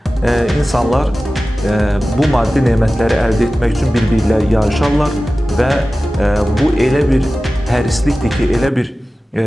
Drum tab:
HH |x-x-o-x-x-x-o-x-x-x-oxx-x-x-o-x-|x-x-o-x-x-x-o-x-x-x-oxx-x-x-o-x-|x-x-o-x-x-x-o-x-x-x-oxx-x-x-o-x-|x-x-o-x-x-x-o-x-x-x-oxx-x-x-o-x-|
CP |--------x---------------x-------|--------x---------------x-------|--------x---------------x-------|--------x---------------x-------|
BD |o-------o-------o-------o-------|o-------o-------o-------o-------|o-------o-------o-------o-------|o-------o-------o-------o-------|

HH |x-x-o-x-x-x-o-x-x-x-oxx-x-x-o-x-|
CP |--------x---------------x-------|
BD |o-------o-------o-------o-------|